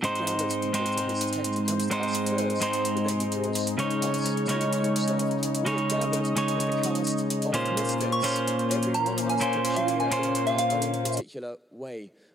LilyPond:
<<
  \new Staff \with { instrumentName = "Synth bell" } { \time 4/4 \key aes \mixolydian \tempo 4 = 128 r1 | r1 | r1 | r1 |
r4 r16 des'''8 r4 r16 bes''8 r16 aes''16~ | aes''16 r8 f''8 aes''16 aes''16 r8 f''16 f''4. | }
  \new Staff \with { instrumentName = "Analog synth pad" } { \time 4/4 \key aes \mixolydian << { c''1~ | c''1 | des''1 | ees''1 |
c''1~ | c''1 | } \\ { <aes ees'>1~ | <aes ees'>1~ | <aes ees'>1~ | <aes ees'>1 |
<bes des'>1~ | <bes des'>1 | } >> }
  \new Staff \with { instrumentName = "Clean electric guitar" } { \time 4/4 \key aes \mixolydian <aes, aes c' ees' c''>4. <aes, aes c' ees' c''>2~ <aes, aes c' ees' c''>8 | <aes, aes c' ees' c''>4. <aes, aes c' ees' c''>2~ <aes, aes c' ees' c''>8 | <des aes des' ees' des''>4. <des aes des' ees' des''>2~ <des aes des' ees' des''>8 | <des aes des' ees' des''>4. <des aes des' ees' des''>2~ <des aes des' ees' des''>8 |
<bes, bes des' f' c''>4. <bes, bes des' f' c''>2~ <bes, bes des' f' c''>8 | <bes, bes des' f' c''>4. <bes, bes des' f' c''>2~ <bes, bes des' f' c''>8 | }
  \new DrumStaff \with { instrumentName = "Drums" } \drummode { \time 4/4 hh16 hh16 hh16 hh16 hh16 hh16 hh16 hh16 hh16 hh16 hh16 hh16 hh16 hh16 hh16 hh16 | hh16 hh16 hh16 hh16 hh16 hh16 hh16 hh16 hh16 hh16 hh16 hh16 hh16 hh16 hh16 hh16 | hh16 hh16 hh16 hh16 hh16 hh16 hh16 hh16 hh16 hh16 hh16 hh16 hh16 hh16 hh16 hh16 | hh16 hh16 hh16 hh16 hh16 hh16 hh16 hh16 hh16 hh16 hh16 hh16 hh16 hh16 hh16 hh16 |
hh16 hh16 hh16 hh16 hh16 hh16 hh16 hh16 hh16 hh16 hh16 hh16 hh16 hh16 hh16 hh16 | hh16 hh16 hh16 hh16 hh16 hh16 hh16 hh16 hh16 hh16 hh16 hh16 hh16 hh16 hh16 hh16 | }
>>